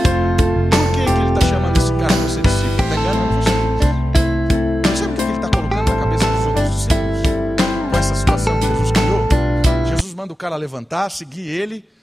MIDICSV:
0, 0, Header, 1, 6, 480
1, 0, Start_track
1, 0, Key_signature, 0, "minor"
1, 0, Tempo, 685714
1, 36, Time_signature, 4, 2, 24, 8
1, 7003, End_track
2, 0, Start_track
2, 0, Title_t, "Clean electric guitar"
2, 0, Program_c, 0, 27
2, 0, Note_on_c, 0, 65, 78
2, 482, Note_off_c, 0, 65, 0
2, 507, Note_on_c, 0, 69, 95
2, 743, Note_off_c, 0, 69, 0
2, 746, Note_on_c, 0, 67, 66
2, 1682, Note_off_c, 0, 67, 0
2, 1955, Note_on_c, 0, 67, 84
2, 2077, Note_off_c, 0, 67, 0
2, 2080, Note_on_c, 0, 69, 85
2, 2414, Note_off_c, 0, 69, 0
2, 2423, Note_on_c, 0, 69, 82
2, 2663, Note_on_c, 0, 62, 73
2, 2676, Note_off_c, 0, 69, 0
2, 2729, Note_off_c, 0, 62, 0
2, 2903, Note_on_c, 0, 64, 71
2, 3601, Note_off_c, 0, 64, 0
2, 3877, Note_on_c, 0, 67, 85
2, 3912, Note_off_c, 0, 67, 0
2, 4000, Note_on_c, 0, 69, 92
2, 4354, Note_off_c, 0, 69, 0
2, 4362, Note_on_c, 0, 69, 89
2, 4597, Note_on_c, 0, 62, 76
2, 4606, Note_off_c, 0, 69, 0
2, 4662, Note_off_c, 0, 62, 0
2, 4839, Note_on_c, 0, 64, 81
2, 5530, Note_off_c, 0, 64, 0
2, 5801, Note_on_c, 0, 67, 87
2, 5836, Note_off_c, 0, 67, 0
2, 5929, Note_on_c, 0, 69, 88
2, 6273, Note_off_c, 0, 69, 0
2, 6282, Note_on_c, 0, 69, 87
2, 6524, Note_on_c, 0, 62, 74
2, 6526, Note_off_c, 0, 69, 0
2, 6761, Note_off_c, 0, 62, 0
2, 6764, Note_on_c, 0, 64, 72
2, 7003, Note_off_c, 0, 64, 0
2, 7003, End_track
3, 0, Start_track
3, 0, Title_t, "Steel-string acoustic guitar"
3, 0, Program_c, 1, 25
3, 27, Note_on_c, 1, 53, 77
3, 29, Note_on_c, 1, 57, 87
3, 35, Note_on_c, 1, 60, 82
3, 37, Note_on_c, 1, 65, 80
3, 38, Note_on_c, 1, 69, 82
3, 259, Note_off_c, 1, 69, 0
3, 268, Note_on_c, 1, 69, 57
3, 269, Note_off_c, 1, 65, 0
3, 271, Note_off_c, 1, 53, 0
3, 272, Note_off_c, 1, 57, 0
3, 275, Note_off_c, 1, 60, 0
3, 277, Note_on_c, 1, 65, 54
3, 286, Note_on_c, 1, 60, 48
3, 505, Note_off_c, 1, 60, 0
3, 506, Note_on_c, 1, 57, 57
3, 510, Note_off_c, 1, 65, 0
3, 511, Note_off_c, 1, 69, 0
3, 513, Note_on_c, 1, 60, 58
3, 519, Note_on_c, 1, 65, 67
3, 525, Note_on_c, 1, 69, 74
3, 734, Note_off_c, 1, 69, 0
3, 742, Note_on_c, 1, 69, 66
3, 744, Note_off_c, 1, 65, 0
3, 750, Note_off_c, 1, 57, 0
3, 752, Note_on_c, 1, 65, 56
3, 754, Note_off_c, 1, 60, 0
3, 761, Note_on_c, 1, 60, 46
3, 982, Note_on_c, 1, 52, 73
3, 987, Note_off_c, 1, 60, 0
3, 988, Note_on_c, 1, 55, 71
3, 989, Note_off_c, 1, 65, 0
3, 989, Note_off_c, 1, 69, 0
3, 990, Note_on_c, 1, 64, 83
3, 992, Note_on_c, 1, 67, 83
3, 996, Note_on_c, 1, 71, 75
3, 1455, Note_off_c, 1, 55, 0
3, 1463, Note_on_c, 1, 55, 56
3, 1468, Note_off_c, 1, 67, 0
3, 1469, Note_off_c, 1, 64, 0
3, 1472, Note_on_c, 1, 64, 55
3, 1475, Note_off_c, 1, 71, 0
3, 1476, Note_on_c, 1, 67, 57
3, 1483, Note_on_c, 1, 71, 55
3, 1696, Note_off_c, 1, 71, 0
3, 1705, Note_on_c, 1, 71, 50
3, 1709, Note_off_c, 1, 55, 0
3, 1709, Note_off_c, 1, 67, 0
3, 1713, Note_off_c, 1, 64, 0
3, 1717, Note_on_c, 1, 67, 53
3, 1724, Note_on_c, 1, 64, 47
3, 1949, Note_off_c, 1, 71, 0
3, 1956, Note_off_c, 1, 67, 0
3, 1959, Note_off_c, 1, 64, 0
3, 2309, Note_off_c, 1, 52, 0
3, 7003, End_track
4, 0, Start_track
4, 0, Title_t, "Upright piano"
4, 0, Program_c, 2, 0
4, 0, Control_c, 2, 64, 127
4, 31, Note_on_c, 2, 57, 83
4, 33, Note_on_c, 2, 60, 76
4, 35, Note_on_c, 2, 65, 76
4, 36, Note_on_c, 2, 48, 55
4, 37, Note_on_c, 2, 72, 98
4, 45, Control_c, 2, 64, 0
4, 181, Control_c, 2, 64, 127
4, 243, Note_off_c, 2, 57, 0
4, 244, Note_off_c, 2, 60, 0
4, 246, Note_off_c, 2, 65, 0
4, 247, Note_off_c, 2, 72, 0
4, 273, Note_on_c, 2, 57, 64
4, 274, Note_on_c, 2, 60, 55
4, 276, Note_on_c, 2, 65, 61
4, 281, Note_on_c, 2, 69, 70
4, 484, Note_off_c, 2, 57, 0
4, 485, Note_off_c, 2, 60, 0
4, 486, Note_off_c, 2, 65, 0
4, 488, Note_off_c, 2, 69, 0
4, 509, Note_on_c, 2, 57, 68
4, 513, Note_on_c, 2, 60, 66
4, 515, Note_on_c, 2, 65, 68
4, 515, Note_on_c, 2, 74, 83
4, 722, Note_off_c, 2, 57, 0
4, 724, Note_off_c, 2, 60, 0
4, 725, Note_off_c, 2, 65, 0
4, 725, Note_off_c, 2, 74, 0
4, 727, Note_off_c, 2, 48, 0
4, 746, Note_on_c, 2, 60, 62
4, 747, Note_on_c, 2, 57, 68
4, 750, Note_on_c, 2, 65, 55
4, 753, Note_on_c, 2, 72, 72
4, 960, Note_off_c, 2, 60, 0
4, 961, Note_off_c, 2, 57, 0
4, 963, Note_off_c, 2, 65, 0
4, 964, Note_off_c, 2, 72, 0
4, 992, Note_on_c, 2, 55, 89
4, 994, Note_on_c, 2, 47, 58
4, 996, Note_on_c, 2, 59, 79
4, 996, Note_on_c, 2, 64, 73
4, 998, Note_on_c, 2, 71, 97
4, 1003, Control_c, 2, 64, 0
4, 1121, Control_c, 2, 64, 127
4, 1203, Note_off_c, 2, 55, 0
4, 1205, Note_off_c, 2, 59, 0
4, 1205, Note_off_c, 2, 64, 0
4, 1207, Note_off_c, 2, 71, 0
4, 1233, Note_on_c, 2, 55, 65
4, 1233, Note_on_c, 2, 59, 67
4, 1239, Note_on_c, 2, 64, 61
4, 1242, Note_on_c, 2, 71, 78
4, 1444, Note_off_c, 2, 55, 0
4, 1444, Note_off_c, 2, 59, 0
4, 1447, Note_off_c, 2, 64, 0
4, 1448, Note_off_c, 2, 71, 0
4, 1468, Note_on_c, 2, 55, 75
4, 1470, Note_on_c, 2, 59, 76
4, 1472, Note_on_c, 2, 64, 72
4, 1474, Note_on_c, 2, 71, 76
4, 1681, Note_off_c, 2, 55, 0
4, 1682, Note_off_c, 2, 59, 0
4, 1683, Note_off_c, 2, 64, 0
4, 1684, Note_off_c, 2, 71, 0
4, 1686, Note_off_c, 2, 47, 0
4, 1710, Note_on_c, 2, 55, 92
4, 1713, Note_on_c, 2, 59, 88
4, 1715, Note_on_c, 2, 64, 80
4, 1717, Note_on_c, 2, 71, 104
4, 1922, Note_off_c, 2, 55, 0
4, 1923, Note_off_c, 2, 59, 0
4, 1925, Note_off_c, 2, 64, 0
4, 1926, Note_off_c, 2, 71, 0
4, 1956, Note_on_c, 2, 57, 68
4, 1957, Note_on_c, 2, 45, 44
4, 1957, Note_on_c, 2, 60, 67
4, 1958, Note_on_c, 2, 52, 51
4, 1960, Note_on_c, 2, 64, 74
4, 1963, Control_c, 2, 64, 0
4, 1963, Note_on_c, 2, 72, 85
4, 2080, Control_c, 2, 64, 127
4, 2165, Note_off_c, 2, 57, 0
4, 2166, Note_off_c, 2, 60, 0
4, 2167, Note_off_c, 2, 64, 0
4, 2168, Note_off_c, 2, 72, 0
4, 2191, Note_on_c, 2, 57, 68
4, 2195, Note_on_c, 2, 60, 72
4, 2195, Note_on_c, 2, 64, 74
4, 2198, Note_on_c, 2, 72, 73
4, 2403, Note_off_c, 2, 57, 0
4, 2405, Note_off_c, 2, 60, 0
4, 2405, Note_off_c, 2, 64, 0
4, 2406, Note_off_c, 2, 72, 0
4, 2435, Note_on_c, 2, 57, 63
4, 2437, Note_on_c, 2, 60, 61
4, 2440, Note_on_c, 2, 64, 61
4, 2441, Note_on_c, 2, 72, 70
4, 2644, Note_off_c, 2, 57, 0
4, 2646, Note_off_c, 2, 60, 0
4, 2647, Note_off_c, 2, 45, 0
4, 2647, Note_off_c, 2, 64, 0
4, 2648, Note_off_c, 2, 52, 0
4, 2648, Note_off_c, 2, 72, 0
4, 2671, Note_on_c, 2, 57, 58
4, 2676, Note_on_c, 2, 60, 54
4, 2677, Note_on_c, 2, 64, 51
4, 2682, Note_on_c, 2, 72, 66
4, 2883, Note_off_c, 2, 57, 0
4, 2885, Note_off_c, 2, 60, 0
4, 2885, Note_off_c, 2, 64, 0
4, 2888, Note_off_c, 2, 72, 0
4, 2912, Note_on_c, 2, 57, 62
4, 2915, Note_on_c, 2, 60, 54
4, 2916, Note_on_c, 2, 72, 62
4, 2919, Note_on_c, 2, 64, 57
4, 3123, Note_off_c, 2, 57, 0
4, 3125, Note_off_c, 2, 60, 0
4, 3125, Note_off_c, 2, 72, 0
4, 3126, Note_off_c, 2, 64, 0
4, 3151, Note_on_c, 2, 57, 62
4, 3155, Note_on_c, 2, 60, 58
4, 3158, Note_on_c, 2, 64, 50
4, 3163, Note_on_c, 2, 69, 67
4, 3363, Note_off_c, 2, 57, 0
4, 3365, Note_off_c, 2, 60, 0
4, 3366, Note_off_c, 2, 64, 0
4, 3369, Note_off_c, 2, 69, 0
4, 3388, Note_on_c, 2, 57, 76
4, 3389, Note_on_c, 2, 60, 67
4, 3394, Note_on_c, 2, 64, 72
4, 3397, Note_on_c, 2, 74, 84
4, 3601, Note_off_c, 2, 57, 0
4, 3602, Note_off_c, 2, 60, 0
4, 3604, Note_off_c, 2, 64, 0
4, 3606, Note_off_c, 2, 74, 0
4, 3626, Note_on_c, 2, 57, 81
4, 3629, Note_on_c, 2, 60, 71
4, 3629, Note_on_c, 2, 64, 80
4, 3633, Note_on_c, 2, 72, 85
4, 3841, Note_off_c, 2, 57, 0
4, 3842, Note_off_c, 2, 60, 0
4, 3842, Note_off_c, 2, 64, 0
4, 3844, Note_off_c, 2, 72, 0
4, 3863, Note_on_c, 2, 55, 71
4, 3869, Note_on_c, 2, 60, 62
4, 3870, Note_on_c, 2, 45, 52
4, 3870, Note_on_c, 2, 64, 73
4, 3873, Note_on_c, 2, 72, 88
4, 3884, Control_c, 2, 64, 0
4, 4006, Control_c, 2, 64, 127
4, 4079, Note_off_c, 2, 55, 0
4, 4082, Note_off_c, 2, 60, 0
4, 4082, Note_off_c, 2, 64, 0
4, 4084, Note_off_c, 2, 72, 0
4, 4105, Note_on_c, 2, 55, 74
4, 4105, Note_on_c, 2, 60, 73
4, 4109, Note_on_c, 2, 64, 72
4, 4113, Note_on_c, 2, 72, 88
4, 4320, Note_off_c, 2, 55, 0
4, 4320, Note_off_c, 2, 60, 0
4, 4322, Note_off_c, 2, 64, 0
4, 4324, Note_off_c, 2, 72, 0
4, 4344, Note_on_c, 2, 55, 63
4, 4345, Note_on_c, 2, 60, 61
4, 4349, Note_on_c, 2, 64, 62
4, 4352, Note_on_c, 2, 71, 69
4, 4560, Note_off_c, 2, 55, 0
4, 4560, Note_off_c, 2, 60, 0
4, 4562, Note_off_c, 2, 64, 0
4, 4564, Note_off_c, 2, 71, 0
4, 4565, Note_off_c, 2, 45, 0
4, 4579, Note_on_c, 2, 55, 61
4, 4584, Note_on_c, 2, 60, 55
4, 4588, Note_on_c, 2, 64, 60
4, 4590, Note_on_c, 2, 74, 67
4, 4797, Note_off_c, 2, 55, 0
4, 4800, Note_off_c, 2, 60, 0
4, 4802, Note_off_c, 2, 64, 0
4, 4802, Note_off_c, 2, 74, 0
4, 4829, Note_on_c, 2, 55, 59
4, 4829, Note_on_c, 2, 60, 58
4, 4832, Note_on_c, 2, 64, 59
4, 4835, Note_on_c, 2, 69, 70
4, 5042, Note_off_c, 2, 55, 0
4, 5042, Note_off_c, 2, 60, 0
4, 5044, Note_off_c, 2, 64, 0
4, 5045, Note_off_c, 2, 69, 0
4, 5068, Note_on_c, 2, 55, 58
4, 5073, Note_on_c, 2, 60, 57
4, 5075, Note_on_c, 2, 64, 57
4, 5078, Note_on_c, 2, 69, 70
4, 5282, Note_off_c, 2, 55, 0
4, 5285, Note_off_c, 2, 60, 0
4, 5286, Note_off_c, 2, 64, 0
4, 5287, Note_off_c, 2, 69, 0
4, 5306, Note_on_c, 2, 55, 76
4, 5308, Note_on_c, 2, 60, 71
4, 5312, Note_on_c, 2, 64, 68
4, 5313, Note_on_c, 2, 72, 84
4, 5521, Note_off_c, 2, 55, 0
4, 5522, Note_off_c, 2, 60, 0
4, 5524, Note_off_c, 2, 64, 0
4, 5524, Note_off_c, 2, 72, 0
4, 5544, Note_on_c, 2, 55, 86
4, 5550, Note_on_c, 2, 60, 83
4, 5554, Note_on_c, 2, 64, 78
4, 5555, Note_on_c, 2, 72, 94
4, 5760, Note_off_c, 2, 55, 0
4, 5763, Note_off_c, 2, 60, 0
4, 5765, Note_off_c, 2, 64, 0
4, 5766, Note_off_c, 2, 72, 0
4, 5791, Note_on_c, 2, 55, 82
4, 5794, Note_on_c, 2, 59, 70
4, 5795, Note_on_c, 2, 45, 52
4, 5797, Note_on_c, 2, 62, 67
4, 5803, Note_on_c, 2, 71, 85
4, 5805, Control_c, 2, 64, 0
4, 5932, Control_c, 2, 64, 127
4, 6004, Note_off_c, 2, 55, 0
4, 6005, Note_off_c, 2, 59, 0
4, 6007, Note_off_c, 2, 62, 0
4, 6010, Note_off_c, 2, 71, 0
4, 6031, Note_on_c, 2, 55, 76
4, 6036, Note_on_c, 2, 59, 75
4, 6037, Note_on_c, 2, 62, 76
4, 6040, Note_on_c, 2, 71, 85
4, 6244, Note_off_c, 2, 55, 0
4, 6246, Note_off_c, 2, 59, 0
4, 6247, Note_off_c, 2, 62, 0
4, 6248, Note_off_c, 2, 71, 0
4, 6269, Note_on_c, 2, 55, 68
4, 6274, Note_on_c, 2, 59, 60
4, 6274, Note_on_c, 2, 62, 60
4, 6277, Note_on_c, 2, 71, 66
4, 6483, Note_off_c, 2, 55, 0
4, 6485, Note_off_c, 2, 59, 0
4, 6485, Note_off_c, 2, 62, 0
4, 6487, Note_off_c, 2, 71, 0
4, 6488, Note_off_c, 2, 45, 0
4, 6522, Note_on_c, 2, 55, 67
4, 6525, Note_on_c, 2, 59, 58
4, 6525, Note_on_c, 2, 62, 56
4, 6525, Note_on_c, 2, 65, 75
4, 6729, Note_off_c, 2, 55, 0
4, 6731, Note_off_c, 2, 59, 0
4, 6731, Note_off_c, 2, 62, 0
4, 6731, Note_off_c, 2, 65, 0
4, 6763, Note_on_c, 2, 55, 68
4, 6763, Note_on_c, 2, 59, 61
4, 6766, Note_on_c, 2, 62, 62
4, 6769, Note_on_c, 2, 74, 66
4, 6970, Note_off_c, 2, 55, 0
4, 6970, Note_off_c, 2, 59, 0
4, 6971, Note_off_c, 2, 62, 0
4, 6973, Note_off_c, 2, 74, 0
4, 7003, End_track
5, 0, Start_track
5, 0, Title_t, "Fingered electric bass"
5, 0, Program_c, 3, 33
5, 34, Note_on_c, 3, 29, 99
5, 369, Note_off_c, 3, 29, 0
5, 392, Note_on_c, 3, 29, 91
5, 728, Note_off_c, 3, 29, 0
5, 755, Note_on_c, 3, 28, 81
5, 978, Note_off_c, 3, 28, 0
5, 990, Note_on_c, 3, 28, 97
5, 1230, Note_off_c, 3, 28, 0
5, 1230, Note_on_c, 3, 35, 88
5, 1684, Note_off_c, 3, 35, 0
5, 1710, Note_on_c, 3, 31, 72
5, 1935, Note_off_c, 3, 31, 0
5, 1952, Note_on_c, 3, 33, 76
5, 2288, Note_off_c, 3, 33, 0
5, 2312, Note_on_c, 3, 33, 88
5, 2648, Note_off_c, 3, 33, 0
5, 2675, Note_on_c, 3, 36, 70
5, 3847, Note_off_c, 3, 36, 0
5, 3871, Note_on_c, 3, 33, 90
5, 4208, Note_off_c, 3, 33, 0
5, 4232, Note_on_c, 3, 33, 78
5, 4568, Note_off_c, 3, 33, 0
5, 4590, Note_on_c, 3, 31, 74
5, 5525, Note_off_c, 3, 31, 0
5, 5552, Note_on_c, 3, 31, 69
5, 5777, Note_off_c, 3, 31, 0
5, 5790, Note_on_c, 3, 33, 101
5, 6128, Note_off_c, 3, 33, 0
5, 6151, Note_on_c, 3, 33, 89
5, 6488, Note_off_c, 3, 33, 0
5, 6513, Note_on_c, 3, 35, 75
5, 7003, Note_off_c, 3, 35, 0
5, 7003, End_track
6, 0, Start_track
6, 0, Title_t, "Drums"
6, 35, Note_on_c, 9, 36, 115
6, 36, Note_on_c, 9, 42, 94
6, 105, Note_off_c, 9, 36, 0
6, 106, Note_off_c, 9, 42, 0
6, 269, Note_on_c, 9, 42, 70
6, 272, Note_on_c, 9, 36, 85
6, 339, Note_off_c, 9, 42, 0
6, 342, Note_off_c, 9, 36, 0
6, 510, Note_on_c, 9, 39, 86
6, 511, Note_on_c, 9, 38, 116
6, 511, Note_on_c, 9, 42, 96
6, 519, Note_on_c, 9, 54, 78
6, 580, Note_off_c, 9, 39, 0
6, 581, Note_off_c, 9, 38, 0
6, 581, Note_off_c, 9, 42, 0
6, 589, Note_off_c, 9, 54, 0
6, 751, Note_on_c, 9, 42, 67
6, 821, Note_off_c, 9, 42, 0
6, 985, Note_on_c, 9, 42, 92
6, 990, Note_on_c, 9, 36, 91
6, 1055, Note_off_c, 9, 42, 0
6, 1060, Note_off_c, 9, 36, 0
6, 1225, Note_on_c, 9, 42, 62
6, 1231, Note_on_c, 9, 36, 88
6, 1295, Note_off_c, 9, 42, 0
6, 1301, Note_off_c, 9, 36, 0
6, 1467, Note_on_c, 9, 42, 85
6, 1469, Note_on_c, 9, 39, 95
6, 1470, Note_on_c, 9, 38, 112
6, 1479, Note_on_c, 9, 54, 77
6, 1537, Note_off_c, 9, 42, 0
6, 1539, Note_off_c, 9, 39, 0
6, 1540, Note_off_c, 9, 38, 0
6, 1549, Note_off_c, 9, 54, 0
6, 1711, Note_on_c, 9, 36, 89
6, 1711, Note_on_c, 9, 46, 74
6, 1781, Note_off_c, 9, 36, 0
6, 1781, Note_off_c, 9, 46, 0
6, 1953, Note_on_c, 9, 36, 90
6, 1953, Note_on_c, 9, 49, 76
6, 2023, Note_off_c, 9, 36, 0
6, 2023, Note_off_c, 9, 49, 0
6, 2191, Note_on_c, 9, 42, 66
6, 2261, Note_off_c, 9, 42, 0
6, 2430, Note_on_c, 9, 39, 88
6, 2431, Note_on_c, 9, 38, 109
6, 2431, Note_on_c, 9, 42, 90
6, 2500, Note_off_c, 9, 39, 0
6, 2501, Note_off_c, 9, 38, 0
6, 2501, Note_off_c, 9, 42, 0
6, 2672, Note_on_c, 9, 42, 56
6, 2674, Note_on_c, 9, 36, 71
6, 2742, Note_off_c, 9, 42, 0
6, 2744, Note_off_c, 9, 36, 0
6, 2907, Note_on_c, 9, 42, 92
6, 2910, Note_on_c, 9, 36, 86
6, 2977, Note_off_c, 9, 42, 0
6, 2980, Note_off_c, 9, 36, 0
6, 3150, Note_on_c, 9, 42, 59
6, 3151, Note_on_c, 9, 36, 84
6, 3220, Note_off_c, 9, 42, 0
6, 3221, Note_off_c, 9, 36, 0
6, 3392, Note_on_c, 9, 42, 80
6, 3394, Note_on_c, 9, 39, 73
6, 3395, Note_on_c, 9, 38, 110
6, 3462, Note_off_c, 9, 42, 0
6, 3464, Note_off_c, 9, 39, 0
6, 3465, Note_off_c, 9, 38, 0
6, 3634, Note_on_c, 9, 42, 66
6, 3704, Note_off_c, 9, 42, 0
6, 3871, Note_on_c, 9, 36, 106
6, 3873, Note_on_c, 9, 42, 71
6, 3941, Note_off_c, 9, 36, 0
6, 3943, Note_off_c, 9, 42, 0
6, 4107, Note_on_c, 9, 42, 62
6, 4109, Note_on_c, 9, 36, 84
6, 4177, Note_off_c, 9, 42, 0
6, 4179, Note_off_c, 9, 36, 0
6, 4350, Note_on_c, 9, 39, 81
6, 4351, Note_on_c, 9, 38, 109
6, 4351, Note_on_c, 9, 42, 93
6, 4420, Note_off_c, 9, 39, 0
6, 4421, Note_off_c, 9, 38, 0
6, 4421, Note_off_c, 9, 42, 0
6, 4596, Note_on_c, 9, 42, 60
6, 4666, Note_off_c, 9, 42, 0
6, 4830, Note_on_c, 9, 42, 96
6, 4831, Note_on_c, 9, 36, 91
6, 4900, Note_off_c, 9, 42, 0
6, 4901, Note_off_c, 9, 36, 0
6, 5072, Note_on_c, 9, 36, 77
6, 5072, Note_on_c, 9, 42, 61
6, 5142, Note_off_c, 9, 36, 0
6, 5142, Note_off_c, 9, 42, 0
6, 5312, Note_on_c, 9, 42, 78
6, 5314, Note_on_c, 9, 39, 74
6, 5315, Note_on_c, 9, 38, 93
6, 5382, Note_off_c, 9, 42, 0
6, 5384, Note_off_c, 9, 39, 0
6, 5385, Note_off_c, 9, 38, 0
6, 5556, Note_on_c, 9, 42, 64
6, 5626, Note_off_c, 9, 42, 0
6, 5790, Note_on_c, 9, 42, 73
6, 5791, Note_on_c, 9, 36, 94
6, 5860, Note_off_c, 9, 42, 0
6, 5861, Note_off_c, 9, 36, 0
6, 6031, Note_on_c, 9, 42, 65
6, 6101, Note_off_c, 9, 42, 0
6, 6270, Note_on_c, 9, 39, 80
6, 6271, Note_on_c, 9, 42, 88
6, 6272, Note_on_c, 9, 38, 105
6, 6340, Note_off_c, 9, 39, 0
6, 6341, Note_off_c, 9, 42, 0
6, 6342, Note_off_c, 9, 38, 0
6, 6513, Note_on_c, 9, 42, 53
6, 6515, Note_on_c, 9, 36, 83
6, 6583, Note_off_c, 9, 42, 0
6, 6585, Note_off_c, 9, 36, 0
6, 6747, Note_on_c, 9, 42, 90
6, 6751, Note_on_c, 9, 36, 86
6, 6817, Note_off_c, 9, 42, 0
6, 6821, Note_off_c, 9, 36, 0
6, 7003, End_track
0, 0, End_of_file